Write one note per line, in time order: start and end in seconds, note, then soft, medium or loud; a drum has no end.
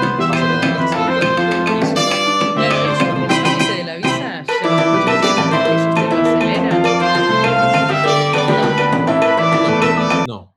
0.00 0.13 C2 medium
0.00 0.13 B3 medium
0.00 0.13 B4 medium
0.00 0.15 C5 medium
0.00 0.15 C6 medium
0.00 high bongo medium
0.00 high timbale medium
0.00 low timbale medium
0.04 high conga medium
0.18 0.60 E2 medium
0.18 0.43 G3 medium
0.18 0.44 G4 medium
0.18 0.26 E5 medium
0.18 0.26 E6 medium
0.18 high bongo soft
0.18 high conga soft
0.33 0.76 C5 medium
0.33 0.76 C6 medium
0.33 high bongo medium
0.33 high conga soft
0.33 high timbale medium
0.33 claves medium
0.48 0.61 B3 medium
0.48 0.61 B4 medium
0.48 high conga soft
0.62 1.31 F2 medium
0.62 0.87 E3 medium
0.62 0.88 E4 medium
0.62 high bongo medium
0.62 low bongo medium
0.62 high conga medium
0.62 high timbale medium
0.62 low timbale medium
0.62 claves medium
0.77 0.94 B4 medium
0.77 0.94 B5 medium
0.77 high bongo soft
0.77 high conga medium
0.92 1.05 F3 medium
0.92 1.05 F4 medium
0.92 1.09 A4 medium
0.92 1.09 A5 medium
0.92 high bongo medium
0.92 high conga soft
0.92 high timbale medium
1.07 1.32 C4 medium
1.07 1.32 C5 medium
1.07 1.68 C5 loud
1.07 1.68 C6 medium
1.07 high bongo soft
1.07 high conga soft
1.21 high bongo medium
1.21 high conga medium
1.21 high timbale medium
1.21 low timbale medium
1.21 claves medium
1.36 1.79 F2 medium
1.36 1.62 F3 medium
1.36 1.62 F4 medium
1.36 high conga soft
1.36 high timbale medium
1.51 high bongo medium
1.51 high conga soft
1.51 high timbale medium
1.66 1.91 A3 medium
1.66 1.92 A4 medium
1.66 high bongo soft
1.66 high conga soft
1.66 high timbale medium
1.66 claves medium
1.81 2.50 G2 medium
1.81 high bongo medium
1.81 low bongo medium
1.81 high conga medium
1.81 low timbale medium
1.97 2.21 F4 medium
1.97 2.52 D5 loud
1.97 2.21 F5 medium
1.97 2.53 D6 medium
1.97 high bongo soft
1.97 high conga medium
1.97 high timbale medium
2.11 high bongo medium
2.11 high conga soft
2.11 high timbale medium
2.11 claves medium
2.25 2.51 D4 medium
2.25 2.51 D5 medium
2.25 high bongo soft
2.25 high conga soft
2.41 high bongo medium
2.41 high conga medium
2.41 high timbale medium
2.41 low timbale medium
2.56 2.97 D2 medium
2.56 2.81 C4 medium
2.56 2.81 C5 medium
2.56 2.71 E5 medium
2.56 2.72 E6 medium
2.56 high bongo soft
2.56 high conga soft
2.70 2.86 D5 loud
2.70 2.86 D6 medium
2.70 high bongo medium
2.70 high conga soft
2.70 high timbale medium
2.70 claves medium
2.85 2.98 D4 medium
2.85 3.13 C5 medium
2.85 2.98 D5 medium
2.85 3.15 C6 medium
2.85 high conga soft
3.00 3.28 C2 medium
3.00 3.25 F3 medium
3.00 3.25 F4 medium
3.00 high bongo medium
3.00 low bongo medium
3.00 high conga medium
3.00 high timbale medium
3.00 low timbale medium
3.00 claves medium
3.14 3.29 C5 medium
3.14 3.28 C6 medium
3.14 high bongo soft
3.14 high conga medium
3.29 3.41 C2 medium
3.29 3.39 C4 loud
3.29 3.39 E4 medium
3.29 3.39 G4 loud
3.29 3.37 G5 loud
3.29 3.37 B5 medium
3.29 3.37 C6 medium
3.29 low bongo medium
3.29 high conga medium
3.29 high timbale loud
3.29 claves medium
3.45 3.56 C2 medium
3.45 3.55 C4 medium
3.45 3.54 E4 medium
3.45 3.54 G4 medium
3.45 3.52 G5 loud
3.45 3.52 B5 medium
3.45 3.52 C6 loud
3.45 low bongo medium
3.45 high conga medium
3.45 high timbale loud
3.45 claves loud
3.59 3.71 C2 medium
3.59 3.69 C4 medium
3.59 3.69 E4 loud
3.59 3.69 G4 medium
3.59 3.67 G5 loud
3.59 3.67 B5 loud
3.59 3.67 C6 medium
3.59 low bongo loud
3.59 high conga loud
3.59 high timbale medium
3.59 claves loud
4.03 4.15 C2 medium
4.03 4.13 C4 medium
4.03 4.14 E4 medium
4.03 4.13 G4 medium
4.03 4.11 G5 medium
4.03 4.11 B5 medium
4.03 4.11 C6 medium
4.03 low bongo loud
4.03 high conga loud
4.03 high timbale medium
4.03 claves medium
4.48 4.56 B4 medium
4.48 4.56 B5 medium
4.48 cowbell loud
4.48 high conga soft
4.48 low agogo loud
4.48 claves medium
4.63 4.76 E3 medium
4.63 4.76 E4 medium
4.63 5.05 D5 loud
4.63 4.76 E5 medium
4.63 5.05 D6 medium
4.63 cowbell medium
4.63 high conga soft
4.78 4.90 E3 medium
4.78 4.91 E4 medium
4.78 4.91 E5 medium
4.78 cowbell medium
4.78 high conga medium
4.78 low timbale medium
4.78 low agogo medium
4.93 5.34 B1 loud
4.93 5.18 G3 medium
4.93 5.18 G4 medium
4.93 5.18 B4 medium
5.07 5.23 E5 loud
5.07 5.23 E6 medium
5.07 cowbell loud
5.07 high conga soft
5.07 low conga medium
5.07 low agogo loud
5.07 claves medium
5.22 5.47 G3 medium
5.22 5.47 G4 medium
5.22 5.47 B4 medium
5.22 5.50 D5 medium
5.22 5.51 D6 medium
5.22 high conga soft
5.22 low conga medium
5.36 6.05 A1 loud
5.36 cowbell medium
5.36 high conga medium
5.36 low timbale medium
5.36 low agogo loud
5.36 claves medium
5.51 5.64 E3 medium
5.51 5.65 E4 medium
5.51 5.93 C5 medium
5.51 5.65 E5 medium
5.51 5.94 C6 medium
5.51 cowbell medium
5.51 high conga medium
5.51 low agogo medium
5.65 5.91 E3 medium
5.65 5.91 E4 medium
5.65 5.91 E5 medium
5.65 cowbell loud
5.65 high conga soft
5.82 high conga soft
5.95 6.09 A3 medium
5.95 6.09 A4 medium
5.95 6.09 C5 medium
5.95 cowbell medium
5.95 high conga loud
5.95 low timbale medium
5.95 low agogo loud
5.95 claves medium
6.11 6.52 E2 medium
6.11 6.36 E3 medium
6.11 6.36 E4 medium
6.11 6.36 E5 medium
6.11 cowbell medium
6.25 cowbell loud
6.25 high conga soft
6.25 low agogo medium
6.40 6.65 A3 medium
6.40 6.65 A4 medium
6.40 6.65 C5 medium
6.40 high conga soft
6.40 low agogo loud
6.40 claves medium
6.55 7.24 F2 medium
6.55 cowbell medium
6.55 high conga soft
6.55 low timbale medium
6.70 6.95 F3 medium
6.70 6.95 F4 medium
6.70 6.95 F5 medium
6.70 high conga medium
6.70 low agogo medium
6.84 6.99 D5 loud
6.84 6.99 D6 medium
6.84 cowbell loud
6.84 high conga soft
6.84 low agogo loud
6.84 claves medium
7.00 7.12 F3 medium
7.00 7.13 F4 loud
7.00 7.42 C5 loud
7.00 7.13 F5 medium
7.00 7.42 C6 medium
7.00 cowbell medium
7.00 high conga soft
7.15 7.27 F3 medium
7.15 7.27 F4 medium
7.15 7.27 F5 medium
7.15 cowbell medium
7.15 high conga loud
7.15 low timbale medium
7.15 low agogo medium
7.29 7.71 C2 loud
7.29 7.54 A3 medium
7.29 7.54 A4 medium
7.29 7.54 C5 medium
7.44 7.90 F5 loud
7.44 cowbell loud
7.44 high conga soft
7.44 low conga medium
7.44 low agogo loud
7.44 claves medium
7.59 7.84 A3 medium
7.59 7.84 A4 medium
7.59 7.84 C5 medium
7.59 high conga soft
7.59 low conga medium
7.74 8.42 G1 loud
7.74 cowbell medium
7.74 high conga loud
7.74 low timbale medium
7.74 low agogo loud
7.74 claves medium
7.89 8.01 G3 medium
7.89 8.02 G4 medium
7.89 8.05 E5 medium
7.89 8.02 G5 medium
7.89 8.04 E6 medium
7.89 cowbell medium
7.89 low agogo medium
8.04 8.28 G3 medium
8.04 8.28 G4 loud
8.04 8.33 D5 loud
8.04 8.29 G5 medium
8.04 8.32 D6 medium
8.04 cowbell loud
8.04 high conga soft
8.19 high conga soft
8.33 8.46 B3 medium
8.33 8.46 B4 medium
8.33 8.46 D5 medium
8.33 8.43 D5 medium
8.33 8.41 D6 medium
8.33 cowbell medium
8.33 high conga medium
8.33 low timbale medium
8.33 low agogo loud
8.33 claves medium
8.48 8.89 D2 medium
8.48 8.73 G3 medium
8.48 8.73 G4 medium
8.48 9.05 B4 loud
8.48 8.73 G5 medium
8.48 9.04 B5 medium
8.48 cowbell medium
8.48 high conga loud
8.48 high timbale loud
8.62 cowbell loud
8.62 low conga loud
8.62 high timbale medium
8.62 low agogo medium
8.78 9.03 B3 medium
8.78 9.03 B4 medium
8.78 9.03 D5 medium
8.78 low agogo loud
8.78 claves medium
8.91 9.61 A1 loud
8.91 cowbell medium
8.91 low conga loud
8.91 low timbale medium
9.07 9.32 E3 medium
9.07 9.32 E4 medium
9.07 9.32 E5 medium
9.07 low conga medium
9.07 low timbale medium
9.07 low agogo medium
9.22 9.37 B4 medium
9.22 9.36 B5 medium
9.22 cowbell loud
9.22 low agogo loud
9.22 claves medium
9.37 9.49 E3 loud
9.37 9.50 E4 medium
9.37 9.83 D5 loud
9.37 9.50 E5 medium
9.37 9.82 D6 medium
9.37 cowbell medium
9.37 high conga soft
9.52 9.65 E3 medium
9.52 9.65 E4 medium
9.52 9.65 E5 medium
9.52 cowbell medium
9.52 high conga medium
9.52 low timbale medium
9.52 low agogo medium
9.67 10.08 E2 medium
9.67 9.92 A3 medium
9.67 9.92 A4 medium
9.67 9.92 B4 medium
9.67 high conga soft
9.81 9.96 E5 loud
9.81 9.95 E6 medium
9.81 cowbell loud
9.81 high conga soft
9.81 low conga medium
9.81 low agogo loud
9.81 claves medium
9.97 10.21 A3 medium
9.97 10.21 A4 medium
9.97 10.21 B4 medium
9.97 10.26 D5 loud
9.97 10.26 D6 medium
10.10 10.26 F2 medium
10.10 cowbell medium
10.10 high conga medium
10.10 low timbale medium
10.10 low agogo loud
10.10 claves medium